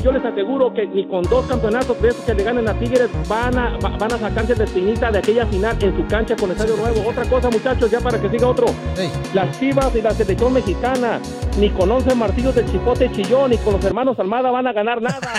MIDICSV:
0, 0, Header, 1, 5, 480
1, 0, Start_track
1, 0, Tempo, 571429
1, 1042, Time_signature, 4, 2, 24, 8
1, 11693, End_track
2, 0, Start_track
2, 0, Title_t, "Synth keys"
2, 0, Program_c, 0, 88
2, 0, Control_c, 0, 64, 127
2, 0, Note_on_c, 0, 54, 71
2, 0, Note_on_c, 0, 61, 64
2, 0, Note_on_c, 0, 65, 62
2, 0, Note_on_c, 0, 70, 85
2, 83, Note_on_c, 0, 55, 74
2, 88, Note_off_c, 0, 61, 0
2, 88, Note_on_c, 0, 61, 66
2, 93, Control_c, 0, 64, 0
2, 95, Note_off_c, 0, 65, 0
2, 96, Note_off_c, 0, 54, 0
2, 97, Note_off_c, 0, 70, 0
2, 97, Note_on_c, 0, 63, 64
2, 102, Note_on_c, 0, 69, 66
2, 156, Note_on_c, 0, 70, 80
2, 162, Note_off_c, 0, 69, 0
2, 222, Control_c, 0, 64, 127
2, 1024, Note_off_c, 0, 55, 0
2, 1026, Note_off_c, 0, 61, 0
2, 1031, Note_off_c, 0, 63, 0
2, 1044, Note_on_c, 0, 53, 56
2, 1053, Control_c, 0, 64, 0
2, 1053, Note_on_c, 0, 63, 67
2, 1059, Note_on_c, 0, 65, 62
2, 1061, Note_off_c, 0, 70, 0
2, 1065, Note_on_c, 0, 73, 82
2, 1099, Note_on_c, 0, 54, 72
2, 1113, Note_off_c, 0, 53, 0
2, 1187, Control_c, 0, 64, 127
2, 2934, Note_off_c, 0, 63, 0
2, 2937, Note_off_c, 0, 65, 0
2, 2940, Note_off_c, 0, 73, 0
2, 2957, Note_off_c, 0, 54, 0
2, 2959, Note_on_c, 0, 56, 77
2, 2966, Note_on_c, 0, 59, 69
2, 2972, Note_on_c, 0, 66, 64
2, 2973, Control_c, 0, 64, 0
2, 2980, Note_on_c, 0, 70, 84
2, 3136, Control_c, 0, 64, 127
2, 4847, Note_off_c, 0, 56, 0
2, 4851, Note_off_c, 0, 59, 0
2, 4854, Note_off_c, 0, 66, 0
2, 4858, Note_off_c, 0, 70, 0
2, 4881, Note_on_c, 0, 56, 80
2, 4891, Note_on_c, 0, 63, 67
2, 4893, Control_c, 0, 64, 0
2, 4894, Note_on_c, 0, 66, 72
2, 4902, Note_on_c, 0, 70, 82
2, 5035, Control_c, 0, 64, 127
2, 6768, Note_off_c, 0, 56, 0
2, 6773, Note_off_c, 0, 63, 0
2, 6775, Note_off_c, 0, 66, 0
2, 6779, Note_off_c, 0, 70, 0
2, 6802, Note_on_c, 0, 59, 72
2, 6809, Note_on_c, 0, 63, 63
2, 6813, Control_c, 0, 64, 0
2, 6816, Note_on_c, 0, 65, 67
2, 6822, Note_on_c, 0, 73, 84
2, 6964, Control_c, 0, 64, 127
2, 8689, Note_off_c, 0, 59, 0
2, 8692, Note_off_c, 0, 63, 0
2, 8696, Note_off_c, 0, 65, 0
2, 8699, Note_off_c, 0, 73, 0
2, 8717, Note_on_c, 0, 56, 75
2, 8725, Note_on_c, 0, 61, 67
2, 8732, Note_on_c, 0, 66, 67
2, 8733, Control_c, 0, 64, 0
2, 8738, Note_on_c, 0, 71, 83
2, 8908, Control_c, 0, 64, 127
2, 10606, Note_off_c, 0, 56, 0
2, 10610, Note_off_c, 0, 61, 0
2, 10613, Note_off_c, 0, 66, 0
2, 10617, Note_off_c, 0, 71, 0
2, 10637, Note_on_c, 0, 56, 69
2, 10643, Note_on_c, 0, 61, 67
2, 10651, Note_on_c, 0, 65, 54
2, 10657, Note_on_c, 0, 71, 80
2, 10705, Note_on_c, 0, 66, 70
2, 10717, Note_off_c, 0, 65, 0
2, 11693, Note_off_c, 0, 56, 0
2, 11693, Note_off_c, 0, 61, 0
2, 11693, Note_off_c, 0, 66, 0
2, 11693, Note_off_c, 0, 71, 0
2, 11693, End_track
3, 0, Start_track
3, 0, Title_t, "String section"
3, 0, Program_c, 1, 48
3, 1046, Note_on_c, 1, 49, 71
3, 1046, Note_on_c, 1, 54, 69
3, 1047, Note_on_c, 1, 65, 84
3, 2945, Note_off_c, 1, 49, 0
3, 2945, Note_off_c, 1, 54, 0
3, 2945, Note_off_c, 1, 65, 0
3, 2960, Note_on_c, 1, 66, 86
3, 2963, Note_on_c, 1, 47, 77
3, 2963, Note_on_c, 1, 70, 67
3, 4862, Note_off_c, 1, 66, 0
3, 4864, Note_off_c, 1, 47, 0
3, 4875, Note_on_c, 1, 51, 77
3, 4878, Note_on_c, 1, 68, 80
3, 6769, Note_off_c, 1, 70, 0
3, 6781, Note_off_c, 1, 68, 0
3, 6798, Note_on_c, 1, 65, 87
3, 6800, Note_on_c, 1, 59, 70
3, 8685, Note_off_c, 1, 51, 0
3, 8701, Note_off_c, 1, 65, 0
3, 8702, Note_off_c, 1, 59, 0
3, 8733, Note_on_c, 1, 59, 74
3, 8733, Note_on_c, 1, 66, 91
3, 8734, Note_on_c, 1, 49, 79
3, 10629, Note_off_c, 1, 59, 0
3, 10642, Note_on_c, 1, 61, 75
3, 11693, Note_off_c, 1, 49, 0
3, 11693, Note_off_c, 1, 61, 0
3, 11693, Note_off_c, 1, 66, 0
3, 11693, End_track
4, 0, Start_track
4, 0, Title_t, "Analog synth bass"
4, 0, Program_c, 2, 38
4, 1046, Note_on_c, 2, 39, 108
4, 1234, Note_off_c, 2, 39, 0
4, 1284, Note_on_c, 2, 39, 104
4, 1405, Note_off_c, 2, 39, 0
4, 1528, Note_on_c, 2, 37, 49
4, 1589, Note_off_c, 2, 37, 0
4, 1682, Note_on_c, 2, 37, 86
4, 1748, Note_off_c, 2, 37, 0
4, 1919, Note_on_c, 2, 34, 84
4, 1986, Note_off_c, 2, 34, 0
4, 2157, Note_on_c, 2, 34, 53
4, 2191, Note_off_c, 2, 34, 0
4, 2245, Note_on_c, 2, 34, 88
4, 2433, Note_off_c, 2, 34, 0
4, 2638, Note_on_c, 2, 51, 102
4, 2705, Note_off_c, 2, 51, 0
4, 2877, Note_on_c, 2, 30, 100
4, 2945, Note_off_c, 2, 30, 0
4, 2963, Note_on_c, 2, 32, 108
4, 3152, Note_off_c, 2, 32, 0
4, 3203, Note_on_c, 2, 32, 102
4, 3324, Note_off_c, 2, 32, 0
4, 3450, Note_on_c, 2, 35, 49
4, 3510, Note_off_c, 2, 35, 0
4, 3604, Note_on_c, 2, 35, 91
4, 3669, Note_off_c, 2, 35, 0
4, 3839, Note_on_c, 2, 32, 80
4, 3906, Note_off_c, 2, 32, 0
4, 4083, Note_on_c, 2, 39, 51
4, 4116, Note_off_c, 2, 39, 0
4, 4165, Note_on_c, 2, 39, 94
4, 4353, Note_off_c, 2, 39, 0
4, 4558, Note_on_c, 2, 44, 99
4, 4625, Note_off_c, 2, 44, 0
4, 4805, Note_on_c, 2, 29, 98
4, 4869, Note_off_c, 2, 29, 0
4, 5121, Note_on_c, 2, 30, 92
4, 5243, Note_off_c, 2, 30, 0
4, 5365, Note_on_c, 2, 32, 49
4, 5426, Note_off_c, 2, 32, 0
4, 5519, Note_on_c, 2, 32, 84
4, 5586, Note_off_c, 2, 32, 0
4, 5761, Note_on_c, 2, 30, 89
4, 5827, Note_off_c, 2, 30, 0
4, 5995, Note_on_c, 2, 37, 50
4, 6030, Note_off_c, 2, 37, 0
4, 6083, Note_on_c, 2, 37, 95
4, 6272, Note_off_c, 2, 37, 0
4, 6478, Note_on_c, 2, 42, 96
4, 6545, Note_off_c, 2, 42, 0
4, 6719, Note_on_c, 2, 35, 93
4, 6786, Note_off_c, 2, 35, 0
4, 6804, Note_on_c, 2, 37, 99
4, 6992, Note_off_c, 2, 37, 0
4, 7044, Note_on_c, 2, 37, 100
4, 7164, Note_off_c, 2, 37, 0
4, 7289, Note_on_c, 2, 39, 49
4, 7349, Note_off_c, 2, 39, 0
4, 7438, Note_on_c, 2, 39, 86
4, 7505, Note_off_c, 2, 39, 0
4, 7678, Note_on_c, 2, 37, 99
4, 7745, Note_off_c, 2, 37, 0
4, 7919, Note_on_c, 2, 49, 97
4, 7986, Note_off_c, 2, 49, 0
4, 8163, Note_on_c, 2, 49, 102
4, 8228, Note_off_c, 2, 49, 0
4, 8247, Note_on_c, 2, 32, 104
4, 8367, Note_off_c, 2, 32, 0
4, 8482, Note_on_c, 2, 34, 94
4, 8603, Note_off_c, 2, 34, 0
4, 8638, Note_on_c, 2, 35, 91
4, 8705, Note_off_c, 2, 35, 0
4, 8724, Note_on_c, 2, 37, 118
4, 8912, Note_off_c, 2, 37, 0
4, 9120, Note_on_c, 2, 39, 49
4, 9153, Note_off_c, 2, 39, 0
4, 9450, Note_on_c, 2, 39, 53
4, 9510, Note_off_c, 2, 39, 0
4, 9598, Note_on_c, 2, 39, 85
4, 9665, Note_off_c, 2, 39, 0
4, 9684, Note_on_c, 2, 35, 106
4, 9873, Note_off_c, 2, 35, 0
4, 10076, Note_on_c, 2, 39, 92
4, 10144, Note_off_c, 2, 39, 0
4, 10320, Note_on_c, 2, 37, 93
4, 10387, Note_off_c, 2, 37, 0
4, 10400, Note_on_c, 2, 34, 96
4, 10522, Note_off_c, 2, 34, 0
4, 10554, Note_on_c, 2, 35, 94
4, 10623, Note_off_c, 2, 35, 0
4, 10645, Note_on_c, 2, 37, 102
4, 10833, Note_off_c, 2, 37, 0
4, 11038, Note_on_c, 2, 39, 49
4, 11072, Note_off_c, 2, 39, 0
4, 11365, Note_on_c, 2, 39, 52
4, 11426, Note_off_c, 2, 39, 0
4, 11518, Note_on_c, 2, 39, 97
4, 11585, Note_off_c, 2, 39, 0
4, 11609, Note_on_c, 2, 35, 95
4, 11693, Note_off_c, 2, 35, 0
4, 11693, End_track
5, 0, Start_track
5, 0, Title_t, "Drums"
5, 1042, Note_on_c, 9, 42, 72
5, 1042, Note_on_c, 9, 49, 89
5, 1043, Note_on_c, 9, 36, 118
5, 1126, Note_off_c, 9, 42, 0
5, 1126, Note_off_c, 9, 49, 0
5, 1127, Note_off_c, 9, 36, 0
5, 1282, Note_on_c, 9, 36, 98
5, 1282, Note_on_c, 9, 42, 77
5, 1366, Note_off_c, 9, 36, 0
5, 1366, Note_off_c, 9, 42, 0
5, 1440, Note_on_c, 9, 42, 56
5, 1524, Note_off_c, 9, 42, 0
5, 1524, Note_on_c, 9, 38, 116
5, 1524, Note_on_c, 9, 42, 79
5, 1528, Note_on_c, 9, 39, 92
5, 1608, Note_off_c, 9, 38, 0
5, 1608, Note_off_c, 9, 42, 0
5, 1612, Note_off_c, 9, 39, 0
5, 1768, Note_on_c, 9, 46, 71
5, 1852, Note_off_c, 9, 46, 0
5, 1918, Note_on_c, 9, 36, 117
5, 1919, Note_on_c, 9, 42, 56
5, 2002, Note_off_c, 9, 36, 0
5, 2003, Note_off_c, 9, 42, 0
5, 2007, Note_on_c, 9, 42, 66
5, 2009, Note_on_c, 9, 38, 69
5, 2091, Note_off_c, 9, 42, 0
5, 2093, Note_off_c, 9, 38, 0
5, 2243, Note_on_c, 9, 36, 88
5, 2245, Note_on_c, 9, 42, 67
5, 2327, Note_off_c, 9, 36, 0
5, 2329, Note_off_c, 9, 42, 0
5, 2399, Note_on_c, 9, 42, 53
5, 2482, Note_on_c, 9, 38, 111
5, 2483, Note_off_c, 9, 42, 0
5, 2483, Note_on_c, 9, 42, 70
5, 2487, Note_on_c, 9, 39, 88
5, 2566, Note_off_c, 9, 38, 0
5, 2567, Note_off_c, 9, 42, 0
5, 2571, Note_off_c, 9, 39, 0
5, 2636, Note_on_c, 9, 36, 93
5, 2720, Note_off_c, 9, 36, 0
5, 2726, Note_on_c, 9, 46, 74
5, 2810, Note_off_c, 9, 46, 0
5, 2881, Note_on_c, 9, 42, 51
5, 2961, Note_off_c, 9, 42, 0
5, 2961, Note_on_c, 9, 42, 78
5, 2962, Note_on_c, 9, 36, 107
5, 3045, Note_off_c, 9, 42, 0
5, 3046, Note_off_c, 9, 36, 0
5, 3201, Note_on_c, 9, 36, 100
5, 3201, Note_on_c, 9, 42, 77
5, 3285, Note_off_c, 9, 36, 0
5, 3285, Note_off_c, 9, 42, 0
5, 3357, Note_on_c, 9, 42, 58
5, 3441, Note_off_c, 9, 42, 0
5, 3442, Note_on_c, 9, 38, 121
5, 3442, Note_on_c, 9, 42, 84
5, 3447, Note_on_c, 9, 39, 98
5, 3526, Note_off_c, 9, 38, 0
5, 3526, Note_off_c, 9, 42, 0
5, 3531, Note_off_c, 9, 39, 0
5, 3683, Note_on_c, 9, 36, 93
5, 3684, Note_on_c, 9, 46, 68
5, 3767, Note_off_c, 9, 36, 0
5, 3768, Note_off_c, 9, 46, 0
5, 3834, Note_on_c, 9, 42, 61
5, 3837, Note_on_c, 9, 36, 114
5, 3918, Note_off_c, 9, 42, 0
5, 3921, Note_off_c, 9, 36, 0
5, 3923, Note_on_c, 9, 42, 66
5, 3925, Note_on_c, 9, 38, 72
5, 4007, Note_off_c, 9, 42, 0
5, 4009, Note_off_c, 9, 38, 0
5, 4163, Note_on_c, 9, 36, 83
5, 4165, Note_on_c, 9, 42, 72
5, 4247, Note_off_c, 9, 36, 0
5, 4249, Note_off_c, 9, 42, 0
5, 4317, Note_on_c, 9, 42, 52
5, 4398, Note_on_c, 9, 38, 122
5, 4399, Note_off_c, 9, 42, 0
5, 4399, Note_on_c, 9, 42, 67
5, 4403, Note_on_c, 9, 39, 93
5, 4482, Note_off_c, 9, 38, 0
5, 4483, Note_off_c, 9, 42, 0
5, 4487, Note_off_c, 9, 39, 0
5, 4555, Note_on_c, 9, 36, 101
5, 4639, Note_off_c, 9, 36, 0
5, 4639, Note_on_c, 9, 36, 93
5, 4640, Note_on_c, 9, 46, 69
5, 4723, Note_off_c, 9, 36, 0
5, 4724, Note_off_c, 9, 46, 0
5, 4795, Note_on_c, 9, 42, 52
5, 4877, Note_off_c, 9, 42, 0
5, 4877, Note_on_c, 9, 42, 77
5, 4881, Note_on_c, 9, 36, 112
5, 4961, Note_off_c, 9, 42, 0
5, 4965, Note_off_c, 9, 36, 0
5, 5121, Note_on_c, 9, 42, 73
5, 5122, Note_on_c, 9, 36, 95
5, 5205, Note_off_c, 9, 42, 0
5, 5206, Note_off_c, 9, 36, 0
5, 5272, Note_on_c, 9, 42, 57
5, 5356, Note_off_c, 9, 42, 0
5, 5361, Note_on_c, 9, 38, 123
5, 5361, Note_on_c, 9, 42, 85
5, 5366, Note_on_c, 9, 39, 89
5, 5445, Note_off_c, 9, 38, 0
5, 5445, Note_off_c, 9, 42, 0
5, 5450, Note_off_c, 9, 39, 0
5, 5606, Note_on_c, 9, 46, 75
5, 5690, Note_off_c, 9, 46, 0
5, 5758, Note_on_c, 9, 36, 114
5, 5758, Note_on_c, 9, 42, 61
5, 5842, Note_off_c, 9, 36, 0
5, 5842, Note_off_c, 9, 42, 0
5, 5845, Note_on_c, 9, 42, 67
5, 5847, Note_on_c, 9, 38, 70
5, 5929, Note_off_c, 9, 42, 0
5, 5931, Note_off_c, 9, 38, 0
5, 6082, Note_on_c, 9, 42, 76
5, 6083, Note_on_c, 9, 36, 79
5, 6166, Note_off_c, 9, 42, 0
5, 6167, Note_off_c, 9, 36, 0
5, 6236, Note_on_c, 9, 42, 55
5, 6318, Note_off_c, 9, 42, 0
5, 6318, Note_on_c, 9, 38, 119
5, 6318, Note_on_c, 9, 42, 70
5, 6322, Note_on_c, 9, 39, 92
5, 6402, Note_off_c, 9, 38, 0
5, 6402, Note_off_c, 9, 42, 0
5, 6406, Note_off_c, 9, 39, 0
5, 6476, Note_on_c, 9, 36, 96
5, 6560, Note_off_c, 9, 36, 0
5, 6562, Note_on_c, 9, 46, 75
5, 6646, Note_off_c, 9, 46, 0
5, 6718, Note_on_c, 9, 42, 53
5, 6802, Note_off_c, 9, 42, 0
5, 6805, Note_on_c, 9, 42, 74
5, 6805, Note_on_c, 9, 54, 69
5, 6889, Note_off_c, 9, 42, 0
5, 6889, Note_off_c, 9, 54, 0
5, 7044, Note_on_c, 9, 42, 76
5, 7047, Note_on_c, 9, 54, 69
5, 7128, Note_off_c, 9, 42, 0
5, 7131, Note_off_c, 9, 54, 0
5, 7199, Note_on_c, 9, 42, 53
5, 7283, Note_off_c, 9, 42, 0
5, 7283, Note_on_c, 9, 54, 99
5, 7285, Note_on_c, 9, 38, 117
5, 7285, Note_on_c, 9, 42, 82
5, 7289, Note_on_c, 9, 39, 90
5, 7367, Note_off_c, 9, 54, 0
5, 7369, Note_off_c, 9, 38, 0
5, 7369, Note_off_c, 9, 42, 0
5, 7373, Note_off_c, 9, 39, 0
5, 7524, Note_on_c, 9, 54, 65
5, 7525, Note_on_c, 9, 46, 70
5, 7608, Note_off_c, 9, 54, 0
5, 7609, Note_off_c, 9, 46, 0
5, 7678, Note_on_c, 9, 42, 62
5, 7762, Note_off_c, 9, 42, 0
5, 7764, Note_on_c, 9, 42, 69
5, 7765, Note_on_c, 9, 54, 69
5, 7766, Note_on_c, 9, 38, 71
5, 7848, Note_off_c, 9, 42, 0
5, 7849, Note_off_c, 9, 54, 0
5, 7850, Note_off_c, 9, 38, 0
5, 8007, Note_on_c, 9, 42, 70
5, 8007, Note_on_c, 9, 54, 69
5, 8091, Note_off_c, 9, 42, 0
5, 8091, Note_off_c, 9, 54, 0
5, 8162, Note_on_c, 9, 42, 52
5, 8244, Note_off_c, 9, 42, 0
5, 8244, Note_on_c, 9, 38, 124
5, 8244, Note_on_c, 9, 42, 74
5, 8246, Note_on_c, 9, 54, 102
5, 8248, Note_on_c, 9, 39, 95
5, 8328, Note_off_c, 9, 38, 0
5, 8328, Note_off_c, 9, 42, 0
5, 8330, Note_off_c, 9, 54, 0
5, 8332, Note_off_c, 9, 39, 0
5, 8484, Note_on_c, 9, 46, 73
5, 8568, Note_off_c, 9, 46, 0
5, 8642, Note_on_c, 9, 42, 52
5, 8723, Note_off_c, 9, 42, 0
5, 8723, Note_on_c, 9, 36, 114
5, 8723, Note_on_c, 9, 42, 78
5, 8723, Note_on_c, 9, 49, 95
5, 8724, Note_on_c, 9, 54, 67
5, 8807, Note_off_c, 9, 36, 0
5, 8807, Note_off_c, 9, 42, 0
5, 8807, Note_off_c, 9, 49, 0
5, 8808, Note_off_c, 9, 54, 0
5, 8960, Note_on_c, 9, 42, 78
5, 8961, Note_on_c, 9, 36, 96
5, 8962, Note_on_c, 9, 54, 64
5, 9044, Note_off_c, 9, 42, 0
5, 9045, Note_off_c, 9, 36, 0
5, 9046, Note_off_c, 9, 54, 0
5, 9114, Note_on_c, 9, 42, 55
5, 9198, Note_off_c, 9, 42, 0
5, 9198, Note_on_c, 9, 54, 101
5, 9199, Note_on_c, 9, 38, 124
5, 9199, Note_on_c, 9, 42, 82
5, 9204, Note_on_c, 9, 39, 97
5, 9282, Note_off_c, 9, 54, 0
5, 9283, Note_off_c, 9, 38, 0
5, 9283, Note_off_c, 9, 42, 0
5, 9288, Note_off_c, 9, 39, 0
5, 9440, Note_on_c, 9, 54, 66
5, 9442, Note_on_c, 9, 46, 77
5, 9524, Note_off_c, 9, 54, 0
5, 9526, Note_off_c, 9, 46, 0
5, 9594, Note_on_c, 9, 42, 66
5, 9596, Note_on_c, 9, 36, 126
5, 9678, Note_off_c, 9, 42, 0
5, 9680, Note_off_c, 9, 36, 0
5, 9681, Note_on_c, 9, 42, 68
5, 9681, Note_on_c, 9, 54, 71
5, 9683, Note_on_c, 9, 38, 75
5, 9765, Note_off_c, 9, 42, 0
5, 9765, Note_off_c, 9, 54, 0
5, 9767, Note_off_c, 9, 38, 0
5, 9919, Note_on_c, 9, 42, 66
5, 9919, Note_on_c, 9, 54, 78
5, 9922, Note_on_c, 9, 36, 90
5, 10003, Note_off_c, 9, 42, 0
5, 10003, Note_off_c, 9, 54, 0
5, 10006, Note_off_c, 9, 36, 0
5, 10078, Note_on_c, 9, 42, 59
5, 10162, Note_off_c, 9, 42, 0
5, 10162, Note_on_c, 9, 38, 123
5, 10163, Note_on_c, 9, 42, 71
5, 10165, Note_on_c, 9, 54, 96
5, 10167, Note_on_c, 9, 39, 98
5, 10246, Note_off_c, 9, 38, 0
5, 10247, Note_off_c, 9, 42, 0
5, 10249, Note_off_c, 9, 54, 0
5, 10251, Note_off_c, 9, 39, 0
5, 10317, Note_on_c, 9, 36, 100
5, 10401, Note_off_c, 9, 36, 0
5, 10405, Note_on_c, 9, 46, 74
5, 10489, Note_off_c, 9, 46, 0
5, 10561, Note_on_c, 9, 42, 53
5, 10643, Note_on_c, 9, 36, 109
5, 10645, Note_off_c, 9, 42, 0
5, 10645, Note_on_c, 9, 42, 73
5, 10645, Note_on_c, 9, 54, 70
5, 10727, Note_off_c, 9, 36, 0
5, 10729, Note_off_c, 9, 42, 0
5, 10729, Note_off_c, 9, 54, 0
5, 10882, Note_on_c, 9, 36, 102
5, 10882, Note_on_c, 9, 42, 81
5, 10885, Note_on_c, 9, 54, 66
5, 10966, Note_off_c, 9, 36, 0
5, 10966, Note_off_c, 9, 42, 0
5, 10969, Note_off_c, 9, 54, 0
5, 11039, Note_on_c, 9, 42, 59
5, 11120, Note_on_c, 9, 54, 100
5, 11121, Note_off_c, 9, 42, 0
5, 11121, Note_on_c, 9, 38, 124
5, 11121, Note_on_c, 9, 42, 78
5, 11126, Note_on_c, 9, 39, 92
5, 11204, Note_off_c, 9, 54, 0
5, 11205, Note_off_c, 9, 38, 0
5, 11205, Note_off_c, 9, 42, 0
5, 11210, Note_off_c, 9, 39, 0
5, 11363, Note_on_c, 9, 54, 70
5, 11364, Note_on_c, 9, 36, 100
5, 11365, Note_on_c, 9, 46, 71
5, 11447, Note_off_c, 9, 54, 0
5, 11448, Note_off_c, 9, 36, 0
5, 11449, Note_off_c, 9, 46, 0
5, 11516, Note_on_c, 9, 42, 60
5, 11517, Note_on_c, 9, 36, 119
5, 11600, Note_off_c, 9, 42, 0
5, 11601, Note_off_c, 9, 36, 0
5, 11604, Note_on_c, 9, 42, 67
5, 11604, Note_on_c, 9, 54, 71
5, 11606, Note_on_c, 9, 38, 76
5, 11688, Note_off_c, 9, 42, 0
5, 11688, Note_off_c, 9, 54, 0
5, 11690, Note_off_c, 9, 38, 0
5, 11693, End_track
0, 0, End_of_file